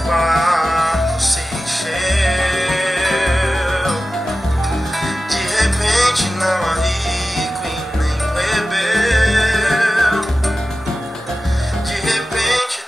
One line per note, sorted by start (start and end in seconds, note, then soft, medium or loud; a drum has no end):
0.00 0.31 C3 medium
0.00 0.58 E3 medium
0.00 0.18 E4 soft
0.04 0.59 A3 medium
0.04 0.59 C4 medium
0.04 0.18 A4 soft
0.04 0.17 C5 medium
0.04 0.33 E5 medium
0.04 0.16 F5 soft
0.04 pandeiro medium
0.04 tamborim medium
0.17 0.33 A4 medium
0.17 0.33 C5 medium
0.17 0.32 F5 medium
0.17 pandeiro medium
0.17 shaker medium
0.17 surdo soft
0.34 0.90 F2 medium
0.34 0.48 E4 medium
0.34 0.48 A4 medium
0.34 0.48 C5 medium
0.34 0.92 F5 loud
0.34 0.48 F5 medium
0.34 pandeiro medium
0.34 shaker medium
0.34 surdo medium
0.49 0.62 A4 soft
0.49 0.63 C5 soft
0.49 0.63 F5 soft
0.49 pandeiro soft
0.49 shaker soft
0.62 0.88 E3 soft
0.62 0.88 A3 soft
0.62 0.88 C4 medium
0.62 0.77 E4 medium
0.62 0.76 A4 medium
0.62 0.75 C5 medium
0.62 0.75 F5 medium
0.62 pandeiro medium
0.62 tamborim medium
0.62 shaker medium
0.62 surdo soft
0.76 1.06 A4 medium
0.76 1.06 C5 medium
0.76 1.05 F5 medium
0.76 pandeiro soft
0.76 shaker medium
0.93 1.49 C3 medium
0.93 1.30 E3 soft
0.93 1.31 A3 soft
0.93 1.31 C4 medium
0.93 1.07 E5 loud
0.93 pandeiro medium
0.93 tamborim medium
0.93 shaker medium
0.93 surdo loud
1.07 1.20 A4 soft
1.07 1.20 C5 medium
1.07 1.20 F5 medium
1.07 1.21 F5 medium
1.07 pandeiro soft
1.07 shaker soft
1.20 1.80 G5 medium
1.20 muted cavaquinho stroke soft
1.20 pandeiro medium
1.20 shaker medium
1.34 1.50 A4 soft
1.34 1.49 C5 soft
1.34 1.49 F5 soft
1.34 pandeiro medium
1.34 shaker medium
1.34 surdo soft
1.51 2.07 A#2 medium
1.51 1.76 F3 medium
1.51 1.76 G#3 medium
1.51 1.76 C#4 medium
1.51 1.65 A#4 medium
1.51 1.65 C#5 medium
1.51 1.65 F5 medium
1.51 1.65 G#5 medium
1.51 pandeiro medium
1.51 tamborim medium
1.51 shaker medium
1.51 surdo medium
1.66 1.78 C#5 soft
1.66 1.78 F5 soft
1.66 1.78 G#5 soft
1.66 pandeiro soft
1.66 shaker soft
1.79 2.07 F3 medium
1.79 2.08 G#3 medium
1.79 2.08 C#4 medium
1.79 1.93 D#5 medium
1.79 muted cavaquinho stroke soft
1.79 pandeiro medium
1.93 2.08 C#5 medium
1.93 2.23 C#5 medium
1.93 2.23 F5 medium
1.93 2.22 G#5 medium
1.93 pandeiro medium
1.93 tamborim medium
1.93 shaker medium
1.93 surdo soft
2.09 2.65 F2 medium
2.09 2.24 D#5 medium
2.09 pandeiro medium
2.09 shaker medium
2.09 surdo loud
2.24 2.49 F3 medium
2.24 2.50 G#3 medium
2.24 2.50 C#4 medium
2.24 2.37 C#5 soft
2.24 2.37 F5 soft
2.24 2.38 F5 medium
2.24 2.38 G#5 soft
2.24 pandeiro soft
2.24 shaker soft
2.37 2.52 A#4 soft
2.37 2.52 C#5 soft
2.37 2.51 F5 medium
2.37 2.46 G5 medium
2.37 2.50 G#5 medium
2.37 pandeiro medium
2.37 tamborim medium
2.51 3.06 A#3 medium
2.51 3.07 C#4 medium
2.51 3.07 G4 medium
2.51 2.67 C#5 soft
2.51 2.66 F5 medium
2.51 2.66 G#5 medium
2.51 pandeiro medium
2.51 shaker medium
2.51 surdo soft
2.67 3.24 D#3 medium
2.67 2.81 D#4 medium
2.67 2.82 G4 medium
2.67 2.82 C#5 medium
2.67 2.82 D#5 medium
2.67 3.22 A#5 loud
2.67 pandeiro medium
2.67 shaker medium
2.67 surdo medium
2.83 2.95 G4 soft
2.83 2.96 C#5 soft
2.83 2.96 D#5 soft
2.83 pandeiro soft
2.83 shaker soft
2.96 3.10 D#4 medium
2.96 3.10 G4 medium
2.96 3.09 C#5 medium
2.96 3.08 D#5 medium
2.96 pandeiro medium
2.96 tamborim medium
2.96 shaker medium
2.96 surdo soft
3.09 3.35 A#3 medium
3.09 3.36 C#4 medium
3.09 3.36 G4 medium
3.09 3.40 G4 medium
3.09 3.39 C#5 medium
3.09 3.39 D#5 medium
3.09 pandeiro medium
3.09 shaker medium
3.26 3.82 A#2 medium
3.26 3.41 F5 loud
3.26 pandeiro medium
3.26 tamborim medium
3.26 shaker medium
3.26 surdo medium
3.41 3.83 A#3 medium
3.41 3.83 C#4 medium
3.41 3.83 G4 medium
3.41 3.53 G4 soft
3.41 3.54 C#5 soft
3.41 3.54 D#5 soft
3.41 3.55 G5 medium
3.41 pandeiro soft
3.41 shaker soft
3.54 4.12 G#5 medium
3.54 muted cavaquinho stroke soft
3.54 pandeiro medium
3.68 3.83 G4 soft
3.68 3.83 C#5 soft
3.68 3.83 D#5 soft
3.68 pandeiro medium
3.68 shaker medium
3.68 surdo soft
3.85 4.41 G#2 medium
3.85 4.24 G3 medium
3.85 4.24 C4 medium
3.85 4.25 D#4 medium
3.85 3.98 G4 medium
3.85 3.99 C5 medium
3.85 3.99 D#5 medium
3.85 3.98 G#5 medium
3.85 pandeiro medium
3.85 tamborim medium
3.85 shaker medium
3.85 surdo medium
4.00 4.12 C5 soft
4.00 4.12 D#5 soft
4.00 4.13 G#5 medium
4.00 pandeiro soft
4.00 shaker soft
4.12 4.25 F5 medium
4.12 muted cavaquinho stroke soft
4.12 pandeiro medium
4.25 4.67 G3 medium
4.25 4.67 C4 medium
4.25 4.67 D#4 medium
4.25 4.56 C5 medium
4.25 4.30 D#5 medium
4.25 4.56 D#5 medium
4.25 4.55 G#5 medium
4.25 pandeiro medium
4.25 tamborim medium
4.25 shaker medium
4.25 surdo soft
4.43 4.99 D#3 medium
4.43 4.48 F5 medium
4.43 pandeiro medium
4.43 shaker medium
4.43 surdo medium
4.58 4.70 C5 soft
4.58 4.71 D#5 soft
4.58 4.70 G5 medium
4.58 4.72 G#5 soft
4.58 pandeiro soft
4.58 shaker soft
4.71 4.89 G3 medium
4.71 4.90 C4 medium
4.71 4.90 D#4 medium
4.71 4.85 G4 soft
4.71 4.85 C5 medium
4.71 4.84 D#5 medium
4.71 5.32 G#5 loud
4.71 4.83 G#5 medium
4.71 pandeiro medium
4.71 tamborim medium
4.71 shaker medium
4.84 5.00 C5 medium
4.84 5.00 D#5 medium
4.84 4.99 G#5 medium
4.84 pandeiro medium
4.84 shaker medium
4.84 surdo soft
5.01 5.58 G#2 medium
5.01 5.19 G3 medium
5.01 5.19 C4 soft
5.01 5.20 D#4 medium
5.01 5.15 G4 medium
5.01 5.15 C5 medium
5.01 5.15 D#5 medium
5.01 5.15 G#5 medium
5.01 pandeiro medium
5.01 shaker medium
5.01 surdo medium
5.16 5.29 C5 soft
5.16 5.29 D#5 soft
5.16 5.30 G#5 soft
5.16 pandeiro soft
5.16 shaker soft
5.29 5.48 G3 medium
5.29 5.48 C4 medium
5.29 5.48 D#4 medium
5.29 5.43 G4 medium
5.29 5.44 C5 medium
5.29 5.43 D#5 medium
5.29 5.45 F5 medium
5.29 5.42 G#5 medium
5.29 pandeiro medium
5.29 tamborim medium
5.29 surdo soft
5.43 5.73 C5 medium
5.43 5.73 D#5 medium
5.43 5.59 D#5 medium
5.43 5.72 G#5 medium
5.43 pandeiro medium
5.43 shaker medium
5.59 6.16 D#3 medium
5.59 6.14 G3 medium
5.59 6.14 C4 medium
5.59 6.15 D#4 medium
5.59 5.74 D5 medium
5.59 pandeiro medium
5.59 tamborim medium
5.59 shaker medium
5.59 surdo loud
5.75 5.87 C5 soft
5.75 5.90 D#5 medium
5.75 5.87 D#5 soft
5.75 5.88 G#5 medium
5.75 pandeiro soft
5.75 shaker soft
5.87 6.49 F5 medium
5.87 muted cavaquinho stroke soft
5.87 pandeiro medium
5.87 shaker medium
6.02 6.17 C5 soft
6.02 6.17 D#5 soft
6.02 6.16 G#5 soft
6.02 pandeiro medium
6.02 shaker medium
6.02 surdo soft
6.18 6.74 G2 medium
6.18 6.46 F3 medium
6.18 6.46 A#3 medium
6.18 6.46 D4 medium
6.18 6.32 F4 medium
6.18 6.32 A#4 medium
6.18 6.32 D5 medium
6.18 6.33 G5 medium
6.18 pandeiro medium
6.18 tamborim medium
6.18 shaker medium
6.18 surdo medium
6.34 6.46 A#4 soft
6.34 6.46 D5 soft
6.34 6.47 G5 soft
6.34 pandeiro soft
6.34 shaker soft
6.46 6.77 D5 medium
6.46 muted cavaquinho stroke soft
6.46 pandeiro medium
6.60 7.01 F3 medium
6.60 7.01 A#3 medium
6.60 7.02 D4 medium
6.60 6.90 A#4 medium
6.60 6.90 D5 medium
6.60 6.89 G5 medium
6.60 pandeiro medium
6.60 tamborim medium
6.60 shaker medium
6.60 surdo soft
6.76 7.33 D3 medium
6.76 6.84 E5 medium
6.76 pandeiro medium
6.76 shaker medium
6.76 surdo medium
6.93 7.05 A#4 soft
6.93 7.06 D5 soft
6.93 7.06 G5 medium
6.93 pandeiro soft
6.93 shaker soft
7.04 7.33 F3 medium
7.04 7.33 A#3 medium
7.04 7.33 D4 medium
7.04 7.19 F4 medium
7.04 7.20 A#4 medium
7.04 7.19 D5 soft
7.04 7.32 F5 medium
7.04 7.18 G5 medium
7.04 pandeiro medium
7.04 tamborim medium
7.19 7.34 A#4 medium
7.19 7.34 D5 medium
7.19 7.34 G5 medium
7.19 pandeiro medium
7.19 shaker medium
7.19 surdo soft
7.35 7.91 F#2 medium
7.35 7.60 E3 medium
7.35 7.60 A#3 soft
7.35 7.60 D#4 medium
7.35 7.49 E4 medium
7.35 7.50 A#4 medium
7.35 7.50 C#5 medium
7.35 7.93 F#5 medium
7.35 7.50 F#5 medium
7.35 pandeiro medium
7.35 shaker medium
7.35 surdo medium
7.51 7.63 A#4 soft
7.51 7.64 C#5 soft
7.51 7.64 F#5 soft
7.51 pandeiro soft
7.51 shaker soft
7.64 7.89 E3 soft
7.64 7.89 A#3 medium
7.64 7.89 D#4 medium
7.64 7.78 E4 medium
7.64 7.78 A#4 medium
7.64 7.77 C#5 medium
7.64 7.76 F#5 medium
7.64 pandeiro medium
7.64 tamborim medium
7.64 surdo soft
7.77 8.07 A#4 medium
7.77 8.07 C#5 medium
7.77 8.06 F#5 medium
7.77 pandeiro medium
7.77 shaker medium
7.93 8.49 C#3 medium
7.93 8.48 E3 medium
7.93 8.48 A#3 medium
7.93 8.48 D#4 medium
7.93 8.09 C#5 medium
7.93 pandeiro medium
7.93 tamborim medium
7.93 shaker medium
7.93 surdo loud
8.09 8.21 A#4 soft
8.09 8.21 C#5 soft
8.09 8.22 D5 medium
8.09 8.21 F#5 soft
8.09 pandeiro soft
8.09 shaker soft
8.22 8.83 D#5 medium
8.22 muted cavaquinho stroke soft
8.22 pandeiro medium
8.35 8.51 A#4 soft
8.35 8.50 C#5 soft
8.35 8.50 F#5 soft
8.35 pandeiro medium
8.35 shaker medium
8.35 surdo soft
8.51 9.08 F3 medium
8.51 8.79 G#3 medium
8.51 8.65 D#4 medium
8.51 8.80 D#4 medium
8.51 8.80 G4 medium
8.51 8.65 G#4 medium
8.51 8.66 C5 medium
8.51 8.65 F5 medium
8.51 pandeiro medium
8.51 tamborim medium
8.51 shaker medium
8.51 surdo medium
8.67 8.79 G#4 soft
8.67 8.79 C5 soft
8.67 8.79 F5 medium
8.67 pandeiro soft
8.67 shaker soft
8.80 8.94 C5 medium
8.80 muted cavaquinho stroke soft
8.80 pandeiro medium
8.93 9.19 G#3 medium
8.93 9.20 D#4 medium
8.93 9.20 G4 medium
8.93 9.23 G#4 soft
8.93 9.09 A#4 medium
8.93 9.23 C5 medium
8.93 9.23 F5 medium
8.93 pandeiro medium
8.93 tamborim medium
8.93 shaker medium
8.93 surdo soft
9.11 9.66 C3 medium
9.11 9.25 C5 medium
9.11 pandeiro medium
9.11 shaker medium
9.11 surdo loud
9.25 9.50 G#3 medium
9.25 9.50 D#4 medium
9.25 9.50 G4 medium
9.25 9.37 G#4 soft
9.25 9.38 C5 soft
9.25 9.39 D5 medium
9.25 9.38 F5 soft
9.25 pandeiro soft
9.25 shaker soft
9.38 9.52 D#4 soft
9.38 9.52 G#4 soft
9.38 9.51 C5 medium
9.38 9.69 D#5 medium
9.38 9.50 F5 medium
9.38 pandeiro medium
9.38 tamborim medium
9.38 shaker medium
9.52 9.63 G#3 medium
9.52 9.64 D#4 medium
9.52 9.64 G4 medium
9.52 9.67 G#4 medium
9.52 9.67 C5 medium
9.52 9.66 F5 medium
9.52 pandeiro medium
9.52 shaker medium
9.52 surdo soft
9.68 10.24 F3 medium
9.68 10.08 G#3 medium
9.68 9.82 D#4 medium
9.68 10.08 D#4 medium
9.68 10.08 G4 medium
9.68 9.82 G#4 medium
9.68 9.82 C5 medium
9.68 9.81 F5 medium
9.68 10.30 F5 medium
9.68 pandeiro medium
9.68 shaker medium
9.68 surdo medium
9.83 9.95 G#4 soft
9.83 9.95 C5 soft
9.83 9.96 F5 soft
9.83 pandeiro soft
9.83 shaker soft
9.95 10.10 D#4 medium
9.95 10.10 G#4 medium
9.95 10.09 C5 medium
9.95 10.08 F5 medium
9.95 pandeiro medium
9.95 tamborim medium
9.95 shaker medium
9.95 surdo soft
10.09 10.36 G#3 medium
10.09 10.37 D#4 medium
10.09 10.37 G4 medium
10.09 10.40 G#4 medium
10.09 10.40 C5 medium
10.09 10.39 F5 medium
10.09 pandeiro medium
10.09 shaker medium
10.27 10.83 C3 medium
10.27 10.32 D5 medium
10.27 pandeiro medium
10.27 tamborim medium
10.27 shaker medium
10.27 surdo loud
10.42 10.81 G#3 medium
10.42 10.81 D#4 medium
10.42 10.82 G4 medium
10.42 10.55 G#4 soft
10.42 10.55 C5 soft
10.42 10.47 D#5 medium
10.42 10.55 F5 medium
10.42 pandeiro soft
10.42 shaker soft
10.55 11.16 F5 medium
10.55 muted cavaquinho stroke soft
10.55 pandeiro medium
10.55 shaker medium
10.55 surdo soft
10.69 10.84 G#4 soft
10.69 10.84 C5 soft
10.69 10.83 F5 soft
10.69 pandeiro medium
10.69 shaker medium
10.69 surdo soft
10.85 11.41 A#2 medium
10.85 11.13 G#3 medium
10.85 11.13 C#4 medium
10.85 11.14 F4 medium
10.85 10.99 A#4 medium
10.85 10.99 C#5 medium
10.85 11.00 F5 medium
10.85 10.99 G#5 medium
10.85 pandeiro medium
10.85 tamborim medium
10.85 shaker medium
10.85 surdo medium
11.00 11.13 C#5 soft
11.00 11.13 F5 soft
11.00 11.14 G#5 medium
11.00 pandeiro soft
11.00 shaker soft
11.14 11.26 C#5 medium
11.14 muted cavaquinho stroke soft
11.14 pandeiro medium
11.26 11.68 G#3 medium
11.26 11.68 C#4 medium
11.26 11.68 F4 medium
11.26 11.31 C5 medium
11.26 11.57 C#5 medium
11.26 11.57 F5 medium
11.26 11.57 G#5 medium
11.26 pandeiro medium
11.26 tamborim medium
11.26 shaker medium
11.26 surdo soft
11.44 12.00 F2 medium
11.44 11.59 C#5 medium
11.44 pandeiro medium
11.44 shaker medium
11.44 surdo loud
11.59 11.71 C#5 soft
11.59 11.72 D#5 medium
11.59 11.72 F5 soft
11.59 11.73 G#5 soft
11.59 pandeiro soft
11.59 shaker soft
11.72 11.92 G#3 medium
11.72 11.92 C#4 soft
11.72 11.92 F4 medium
11.72 11.86 A#4 soft
11.72 11.86 C#5 medium
11.72 12.02 F5 medium
11.72 11.86 F5 medium
11.72 11.84 G#5 medium
11.72 pandeiro medium
11.72 tamborim medium
11.86 12.01 C#5 medium
11.86 12.01 F5 medium
11.86 12.00 G#5 medium
11.86 pandeiro medium
11.86 shaker medium
11.86 surdo soft
12.02 12.58 D#3 medium
12.02 12.20 A#3 soft
12.02 12.20 C#4 medium
12.02 12.16 D#4 medium
12.02 12.16 G4 medium
12.02 12.20 G4 medium
12.02 12.16 C#5 medium
12.02 12.16 D#5 medium
12.02 12.57 G5 medium
12.02 pandeiro medium
12.02 shaker medium
12.02 surdo medium
12.17 12.30 G4 soft
12.17 12.30 C#5 soft
12.17 12.30 D#5 medium
12.17 pandeiro soft
12.17 shaker soft
12.30 12.48 A#3 medium
12.30 12.49 C#4 medium
12.30 12.44 D#4 medium
12.30 12.44 G4 medium
12.30 12.49 G4 medium
12.30 12.43 C#5 medium
12.30 12.42 D#5 medium
12.30 pandeiro medium
12.30 tamborim medium
12.30 surdo soft
12.43 12.59 G4 medium
12.43 12.59 C#5 medium
12.43 12.59 D#5 medium
12.43 pandeiro medium
12.43 shaker medium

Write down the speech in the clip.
barco se encheu. De repente não há plebeu. De repente